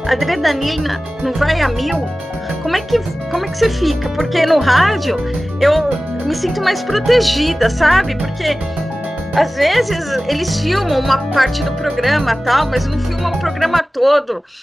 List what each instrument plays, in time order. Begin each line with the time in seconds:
Already playing: nylon-string guitar E3, cavaquinho G#4 C#5 E5 A5, clarinet A4
0.03 upright bass E2, nylon-string guitar C#4 E4 G#4, grand piano E5, pandeiro
0.18 nylon-string guitar A3 C#4 E4, cavaquinho G#4 C#5 E5 A5, grand piano C#5, pandeiro
0.34 cavaquinho C#5 E5 A5, pandeiro
0.47 cavaquinho G#4 C#5 E5 A5, pandeiro
0.60 upright bass A1, nylon-string guitar C#4 E4 G#4, cavaquinho G#4 C#5 E5 A5, pandeiro
0.77 upright bass E2, nylon-string guitar E3, clarinet G#4, pandeiro
0.92 nylon-string guitar C#4 E4 G#4, cavaquinho C#5 E5 A5, pandeiro
1.04 cavaquinho G#4 C#5 E5 A5, clarinet A4, pandeiro
1.17 upright bass E2, cavaquinho C#5 E5 A5, pandeiro
1.33 upright bass F#1, nylon-string guitar F#3 C#4 E4 A#4, cavaquinho F#4 A#4 C#5 E5, clarinet C#5, pandeiro
1.50 pandeiro
1.61 nylon-string guitar C#4 E4 A#4, cavaquinho F#4 A#4 C#5 E5, pandeiro
1.74 upright bass C#2, cavaquinho F#4 A#4 C#5 E5, pandeiro
1.89 upright bass F#2, nylon-string guitar C#3, grand piano G#5, pandeiro
2.03 nylon-string guitar C#4 E4 A#4, cavaquinho C#5 E5, grand piano F#5
2.07 cavaquinho A#4, pandeiro
2.19 cavaquinho F#4 A#4 C#5 E5, pandeiro
2.30 upright bass C#2, nylon-string guitar C#4 E4 A#4, grand piano F#5, pandeiro
2.45 nylon-string guitar F#3 C#4 E4, cavaquinho F#4 A#4 C#5, grand piano E5
2.49 nylon-string guitar A#4, cavaquinho E5, pandeiro
2.63 cavaquinho A#4 C#5 E5, pandeiro
2.76 cavaquinho F#4 A#4 C#5 E5, pandeiro
2.89 upright bass F#1, nylon-string guitar C#4 E4 A#4, cavaquinho F#4 A#4 C#5 E5, pandeiro
3.05 upright bass C#2, nylon-string guitar C#3, clarinet C#5, pandeiro
3.20 nylon-string guitar C#4 E4 A#4, cavaquinho A#4 C#5 E5, pandeiro
3.32 cavaquinho F#4 A#4 C#5 E5, pandeiro
3.46 upright bass F#2, cavaquinho A#4 C#5 E5, pandeiro
3.62 upright bass B1, nylon-string guitar B2 A3 D4 F#4, cavaquinho D4 A4 B4 D5, clarinet D5, pandeiro
3.77 pandeiro
3.90 nylon-string guitar A3 D4 F#4, cavaquinho D4 A4 B4 D5, pandeiro
4.03 upright bass F#2, cavaquinho D4 A4 B4 D5, pandeiro
4.19 upright bass B2, nylon-string guitar F#3, grand piano B4, pandeiro
4.34 nylon-string guitar A3 D4 F#4, cavaquinho A4 B4 D5, grand piano D5, pandeiro
4.46 cavaquinho D4 A4 B4 D5, pandeiro
4.59 upright bass F#2, nylon-string guitar A3 D4 F#4, grand piano E5, pandeiro
4.75 nylon-string guitar B2 A3 D4 F#4, cavaquinho D4 A4 B4 D5, grand piano F#5, pandeiro
4.89 cavaquinho B4 D5, grand piano E5, pandeiro
4.93 cavaquinho A4
5.01 cavaquinho D4 A4 B4, grand piano D5, pandeiro
5.05 cavaquinho D5
5.14 upright bass B1, cavaquinho D4, grand piano B4
5.18 nylon-string guitar A3 D4 F#4, cavaquinho A4 B4 D5, pandeiro
5.34 upright bass F#2, nylon-string guitar F#3, pandeiro
5.48 nylon-string guitar A3 D4 F#4, cavaquinho A4 B4 D5, pandeiro
5.61 cavaquinho D4 A4 B4 D5, pandeiro
5.75 upright bass D2, cavaquinho A4 B4 D5, pandeiro
5.91 upright bass E2, nylon-string guitar E3 G#3 B3 E4, cavaquinho E4 G#4 B4 E5, clarinet C#5, pandeiro
6.06 nylon-string guitar G#3 B3 E4, pandeiro
6.18 cavaquinho E4 G#4 B4 E5, pandeiro
6.32 upright bass B1, cavaquinho E4 G#4 B4 E5, pandeiro
6.47 nylon-string guitar B2 G#3 B3 E4, upright bass E3, grand piano F#5, pandeiro
6.62 cavaquinho G#4 B4 E5, grand piano E5, pandeiro
6.75 cavaquinho E4 G#4 B4 E5, grand piano F#5, pandeiro
6.90 upright bass B1, pandeiro
7.04 nylon-string guitar E3 G#3 B3 E4, cavaquinho E4 G#4 B4 E5, grand piano G#5, pandeiro
7.19 cavaquinho G#4 B4 E5, pandeiro
7.33 cavaquinho E4 G#4 B4 E5, pandeiro
7.46 upright bass E2, cavaquinho E4 G#4 B4 E5, pandeiro
7.62 upright bass B1, nylon-string guitar B2 G#3 B3 E4, clarinet B4, pandeiro
7.77 upright bass E1, cavaquinho G#4 B4 E5, pandeiro
7.90 upright bass F#1, nylon-string guitar G#3 B3 E4, cavaquinho E4 G#4 B4 E5, pandeiro
8.03 upright bass G#1, cavaquinho G#4 B4 E5, pandeiro
8.19 upright bass A1, nylon-string guitar A2 G#3 C#4 E4, cavaquinho G#4 C#5 E5 A5, clarinet C#5, pandeiro
8.35 pandeiro
8.47 nylon-string guitar G#3 C#4 E4, cavaquinho G#4 C#5 E5 A5, pandeiro
8.60 upright bass E2, cavaquinho G#4 C#5 E5 A5, pandeiro
8.76 upright bass A2, nylon-string guitar E3, grand piano E5, pandeiro
8.90 nylon-string guitar G#3 C#4 E4, cavaquinho C#5 E5 A5, grand piano G#5, pandeiro
9.03 cavaquinho G#4 C#5 E5 A5, grand piano E5, pandeiro
9.17 upright bass E2, nylon-string guitar G#3 C#4 E4, pandeiro
9.33 nylon-string guitar A2 G#3 C#4 E4, cavaquinho G#4 C#5 E5 A5, grand piano C#5, pandeiro
9.48 cavaquinho C#5 E5 A5, pandeiro
9.61 cavaquinho G#4 C#5 E5 A5, pandeiro
9.74 upright bass A1, nylon-string guitar G#3 C#4 E4, cavaquinho G#4 C#5 E5 A5, pandeiro
9.90 upright bass E2, nylon-string guitar E3, pandeiro
10.05 nylon-string guitar G#3 C#4 E4, cavaquinho C#5 E5 A5, pandeiro
10.18 cavaquinho G#4 C#5 E5 A5, pandeiro
10.31 upright bass E2, cavaquinho C#5 E5 A5, pandeiro
10.47 upright bass G#1, nylon-string guitar G#3 D4 E4 B4, cavaquinho D4 G#4 B4 E5, clarinet D5, pandeiro
10.63 pandeiro
10.75 nylon-string guitar D4 E4 B4, cavaquinho D4 G#4 B4 E5, pandeiro
10.88 upright bass B1, cavaquinho D4 G#4 B4 E5, pandeiro
11.04 upright bass G#2, nylon-string guitar G#3, grand piano D5 E5, pandeiro
11.10 grand piano E5
11.18 nylon-string guitar D4 E4 B4, cavaquinho G#4 B4 E5, grand piano G#5, pandeiro
11.31 cavaquinho D4 G#4 B4 E5, grand piano F#5, pandeiro
11.45 upright bass B1, nylon-string guitar D4 E4 B4, pandeiro
11.61 nylon-string guitar G#3 D4 E4 B4, cavaquinho D4 G#4 B4 E5, grand piano E5, pandeiro
11.76 cavaquinho G#4 B4 E5, pandeiro
11.89 cavaquinho D4 G#4 B4 E5, pandeiro
12.03 upright bass G#1, nylon-string guitar D4 E4 B4, cavaquinho D4 G#4 B4 E5, pandeiro
12.18 upright bass B1, nylon-string guitar G#3, clarinet B4, pandeiro
12.33 nylon-string guitar D4 E4 B4, cavaquinho G#4 B4 E5, pandeiro
12.47 cavaquinho D4 G#4 B4 E5, pandeiro
12.60 upright bass G#1, cavaquinho G#4 B4 E5, pandeiro
12.76 upright bass F#1, nylon-string guitar F#3 B3 D#4 A4, cavaquinho D#4 A4 B4 D#5, clarinet C#5, pandeiro
12.91 nylon-string guitar B3 D#4 A4, pandeiro
13.05 cavaquinho D#4 A4 B4 D#5, pandeiro
13.17 upright bass F#2, cavaquinho D#4 A4 B4 D#5, pandeiro
13.33 upright bass F#2, nylon-string guitar F#3 B3 D#4 A4, grand piano G#5, pandeiro
13.47 cavaquinho A4 B4 D#5, grand piano F#5, pandeiro
13.61 nylon-string guitar B3 D#4 A4, cavaquinho D#4 A4 B4 D#5, pandeiro
13.73 upright bass F#2, grand piano F#5, pandeiro